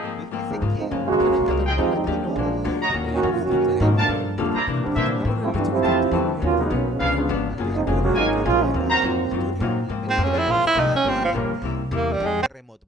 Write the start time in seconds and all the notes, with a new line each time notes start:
Already playing: F3 C4 D#4 G#4
0.03 G#2 F3 A#3 C4
0.31 G#2 F3 A#3 C4
0.50 C#2 F3 G#3 A#3 D#4
0.61 G#2 C#3 G#3 A#3 F4
0.79 F3 G#3 C4 D#4, muted upright bass stroke
0.89 F#2 C#3 F3 G#3 A#3 C#4 F4
1.07 C#3 G#3 A#3 F#4
1.20 F2 C#3 G#3 A#3 F4
1.29 C#2
1.38 A#1
1.48 C#2 C#3 G#3 A#3 F4
1.67 F4 G#4 D#5 G5
1.76 F2 F3 G#3 C4 D#4 F4 G4
1.81 D#4 G4
1.95 G3 G#3 C4 D#4
2.07 D#2 D#3 F3 G3 G#3 A#3 D4 D#4 G4
2.24 F3 G#3 A#3 D4
2.36 A#1 A#2 F#3 G#3 D4
2.64 D2 A#2 F#3 G#3 D4
2.82 F#4 C#5 D#5 A#5
2.93 D#2 D#3 A#3 C#4 F#4
3.12 D#3 A#3 C#4 F#4
3.22 F2 D#3 A#3 C#4 F#4
3.33 F4
3.42 D#3 A#3 C#4 F#4
3.50 F#2 D#3 A#3 C#4 F#4
3.80 G#2 D#3 F#3 A#3 C#4 D#4 F4 F#4
3.96 F3 A3 A#3 D4 G4 A#4 F5 A5
4.09 G2 G3 A#3 F4 A4
4.38 F2 D3 G3 A3 A#3 F4 A4
4.55 E4 C5 D5 A#5, muted upright bass stroke
4.67 C3 E3 A#3 D4
4.77 A#2
4.84 G2 D3 G3 A#3 C4 D4
4.96 A#2 C3 E3 A#3 D4 E4 C5 D5 E5
5.25 F2 A2 E3 A3 C4
5.43 F3 A3 C4 E4
5.53 F2 G2 E3 G3 A3 B3 C4 D4
5.72 F3 C4 E4 G4
5.82 F2 E3 A3 C4 F4 C5 E5 A5
6.11 E2 F2 E3 F3 G3 A3 C4 E4
6.40 D#2 G#2 F#3 A#3 B3 C#4 D#4
6.44 F4
6.59 F#3 G#3 A#3 B3 D#4
6.70 B1 G#2 D#3 F#3 A#3 B3 C#4 D#4
6.91 F3 G#3 B3 C#4
7.00 C#2 C#3 F3 B3 D4 B4 C#5 F5
7.17 D3 G#3 B3 C#4 F4
7.29 G#1 C#3 F3 B3 D4
7.58 F#1 F#3 A#3 F4 G#4
7.75 F3 G#3 C4 D#4
7.86 F1 F3 F#3 G#3 A#3 C#4 F4 G#4
8.03 C#3 F#3 G#3 A#3 C#4 F4 F#4
8.15 G#1 F#3 G#3 A#3 C#4 D#4 F4 F#4 G#4 A#4 F5 G#5
8.45 A#1 F#3 G#3 A#3 C#4 F4 G#4
8.62 F3 G#3 A#3 C#4
8.74 D#2 G#2 D#3 F#3 A#3 C4 F4
8.90 F#4 C5 F5 A#5
9.02 F2 G#2 F#3 C4 F4
9.31 F#2 G#2 F#3 C4 F4
9.60 G#2 A#2 F#3 A#3 C4 D#4 F4
9.88 G#2 F3 A#3 C4
10.07 G#3 A#3 C4 D#4 F4
10.18 F2 G#2 F3 A#3 C4
10.23 C#4
10.34 F3 A#3 C4 G#4
10.38 E4
10.46 A#1 G#2 F3 A#3 C4
10.51 F4
10.64 E4, muted upright bass stroke
10.75 C2 G#2 F3 A#3 C4
10.79 D#4
10.93 C#4, muted upright bass stroke
11.04 G1 G2 F3 G3 A#3 C#4 F4 G4
11.09 C4
11.25 F3
11.33 A#1 G2 F3 G3 A#3 C#4 F4 A#4
11.51 muted upright bass stroke
11.62 C2 C3 G3 A#3
11.66 E4
11.91 E2 C3 G3 A#3 E4
11.96 A#3
12.12 G3
12.20 F2 F3 G#3 D#4 G4
12.26 G#3
12.43 C4